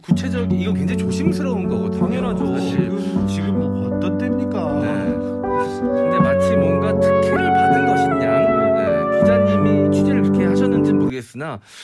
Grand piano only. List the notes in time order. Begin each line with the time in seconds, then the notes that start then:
0.11 F#2
0.50 F#3
0.88 A3
1.26 F#3
1.64 A3
2.01 F#3
2.40 C#4
2.78 F#3
3.16 G2
3.55 B3
3.91 D4
4.29 B3
4.67 D4
5.06 B3
5.43 G4
5.81 B3
6.20 F#2
6.57 C#3
6.95 A3
7.33 C#4
7.70 C#3
8.47 A3
9.22 G2
9.61 D3
9.98 G3
10.37 B3
10.74 D3